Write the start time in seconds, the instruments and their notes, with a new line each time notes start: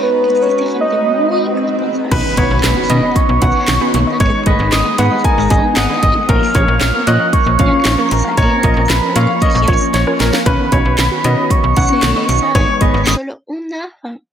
Already playing: analog synth pad G#3 D#4 F#4 B4 A#5
0.03 soft synth lead B4, swell
0.42 soft synth lead C#5
0.81 soft synth lead D#5
2.11 fm bass B1, synth pluck D#3 B3 C#4 D#4 F#4 B4, analog synth pad B3 C#4 D#4, grand piano B4, soft synth lead B5, kick, closed hi-hat, crash, impact
2.25 synth pluck B3
2.37 fm bass B1, synth pluck D#3 B3 C#4 D#4 F#4 B4, grand piano C#5, kick, closed hi-hat
2.51 fm bass B1
2.64 fm bass B1, synth pluck D#3, soft synth lead B5, snare, clap, closed hi-hat
2.77 synth pluck F#4
2.90 fm bass B2, synth pluck D#3 B3 C#4 D#4 F#4 B4, grand piano D#5, closed hi-hat
3.03 synth pluck D#5
3.16 soft synth lead C#6, kick, closed hi-hat
3.29 fm bass B1, synth pluck B3
3.42 fm bass B1, synth pluck D#3 B3 C#4 D#4 F#4 B4, grand piano F#5, kick, closed hi-hat
3.55 synth pluck C#4
3.68 fm bass B1, synth pluck D#3, snare, clap, closed hi-hat
3.81 synth pluck B3 C#4 D#4 F#4 B4
3.94 fm bass B1, synth pluck D#3, closed hi-hat
4.07 synth pluck D#5
4.20 fm bass G#1, synth pluck D#3 G#3 B3 D#4 G#4 B4, analog synth pad G#3 B3, grand piano C#5, soft synth lead C#6, kick, closed hi-hat
4.33 synth pluck G#3
4.46 fm bass G#1, synth pluck D#3 G#3 B3 D#4 G#4 B4, grand piano D#5, soft synth lead B5, kick, closed hi-hat
4.59 fm bass G#1
4.72 fm bass G#1, synth pluck D#3, soft synth lead D#6, snare, clap, closed hi-hat
4.85 synth pluck G#4
4.98 fm bass G#2, synth pluck D#3 G#3 B3 D#4 G#4 B4, grand piano F#5, soft synth lead B5, closed hi-hat
5.11 synth pluck D#5
5.24 grand piano G#5, soft synth lead A#5, kick, closed hi-hat
5.37 fm bass G#1, synth pluck G#3
5.50 fm bass G#1, synth pluck D#3 G#3 B3 D#4 G#4 B4, grand piano D#5, soft synth lead G#5, kick, closed hi-hat
5.64 synth pluck B3
5.76 fm bass G#1, synth pluck D#3, grand piano F#5, soft synth lead D#6, snare, clap, closed hi-hat
5.90 synth pluck G#3 B3 D#4 G#4 B4
6.03 fm bass G#1, synth pluck D#3, grand piano D#5, soft synth lead D#6, kick, closed hi-hat
6.16 synth pluck D#5
6.29 fm bass A#1, synth pluck F3 A#3 C#4 F4 A#4 C#5, analog synth pad F3 A#3 C#4, grand piano A#4, soft synth lead F6, kick, closed hi-hat
6.42 synth pluck A#3
6.55 fm bass A#1, synth pluck F3 A#3 C#4 F4 A#4 C#5, grand piano C#5, kick, closed hi-hat
6.68 fm bass A#1
6.81 fm bass A#1, synth pluck F3, snare, clap, closed hi-hat
6.94 synth pluck A#4
7.07 fm bass A#2, synth pluck F3 A#3 C#4 F4 A#4 C#5, grand piano D#5, soft synth lead F#6, closed hi-hat
7.20 synth pluck F5
7.33 soft synth lead C#6, kick, closed hi-hat
7.46 fm bass A#1, synth pluck A#3
7.59 fm bass A#1, synth pluck F3 A#3 C#4 F4 A#4 C#5, grand piano F5, kick, closed hi-hat
7.72 synth pluck C#4
7.85 fm bass A#1, synth pluck F3, snare, clap, closed hi-hat
7.98 synth pluck A#3 C#4 F4 A#4 C#5
8.11 fm bass A#1, synth pluck F3, soft synth lead A#5, closed hi-hat
8.24 synth pluck F5
8.37 fm bass A#1, synth pluck A#3 C#4 F4 A#4 D#5, grand piano C#5, soft synth lead A#5, kick, closed hi-hat
8.51 synth pluck A#3
8.63 fm bass A#1, synth pluck F3 A#3 C#4 F4 A#4 C#5, grand piano D#5, kick, closed hi-hat
8.77 fm bass A#1
8.90 fm bass A#1, synth pluck F3, soft synth lead B5, snare, clap, closed hi-hat
9.03 synth pluck A#4
9.15 fm bass A#2, synth pluck F3 A#3 C#4 F4 A#4 C#5, grand piano F5, soft synth lead C#6, closed hi-hat
9.29 synth pluck F5
9.42 grand piano D#5, kick, closed hi-hat
9.55 fm bass A#1, synth pluck A#3
9.68 fm bass A#1, synth pluck F3 A#3 C#4 F4 A#4 C#5, grand piano C#5, kick, closed hi-hat
9.81 synth pluck C#4
9.94 fm bass A#1, synth pluck F3, grand piano C#5, snare, closed hi-hat
10.07 synth pluck A#3 C#4 F4 A#4 C#5
10.20 fm bass A#1, synth pluck F3, grand piano A#4, snare, closed hi-hat
10.33 synth pluck F5, snare
10.46 fm bass B1, synth pluck D#3 C#4 D#4 F#4 B4 C#5, analog synth pad D#3 B3, grand piano B4, soft synth lead B5, kick, closed hi-hat
10.59 synth pluck B3
10.72 fm bass B1, synth pluck D#3 C#4 D#4 F#4 B4 C#5, grand piano C#5, kick, closed hi-hat
10.85 fm bass B1
10.98 fm bass B1, synth pluck D#3, snare, clap, closed hi-hat
11.11 synth pluck F#4
11.24 fm bass B2, synth pluck D#3 C#4 D#4 F#4 B4 C#5, grand piano D#5, closed hi-hat
11.38 synth pluck D#5
11.50 soft synth lead C#6, kick, closed hi-hat
11.64 fm bass B1, synth pluck B3
11.76 fm bass B1, synth pluck D#3 C#4 D#4 F#4 B4 C#5, grand piano F#5, kick, closed hi-hat
11.90 synth pluck C#4
12.03 fm bass B1, synth pluck D#3, snare, clap, closed hi-hat
12.16 synth pluck C#4 D#4 F#4 B4 D#5
12.29 fm bass B1, synth pluck D#3, soft synth lead C#6, closed hi-hat
12.42 synth pluck D#5
12.55 fm bass G#1, synth pluck D#3 B3 D#4 G#4 B4 D#5, analog synth pad G#3, grand piano C#5, kick, closed hi-hat
12.68 synth pluck G#3
12.81 fm bass G#1, synth pluck D#3 B3 D#4 G#4 B4 D#5, grand piano D#5, soft synth lead B5, kick, closed hi-hat
12.94 fm bass G#1
13.07 fm bass G#1, synth pluck D#3, soft synth lead D#6, snare, clap, closed hi-hat